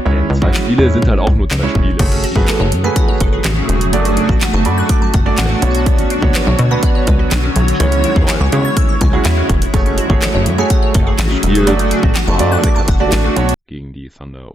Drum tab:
CC |----------------|x---------------|----------------|----------------|
HH |----------------|xxx-x-x-x-x-x-xx|xxx-x-x-x-x-x-xx|xxx-x-x-x-x-x-xx|
CP |----x-------x---|----x-------x---|----x-------x---|----x-------x---|
SD |----o-------o---|----o-------o---|----o-------o---|----o-------o---|
BD |---o----o-o---o-|o--o----o-o-----|---o----o-o-----|o--o----o-o-----|

CC |----------------|----------------|----------------|
HH |xxx-x-x-x-x-x-xx|xxx-x-x-x-x-x-xx|xxx-x-x-x-x-x-xx|
CP |----x-------x---|----x-------x---|----x-------x---|
SD |----o-------o---|----o-------o---|----o-------o---|
BD |---o----o-o---o-|o--o----o-o-----|---o----o-o-----|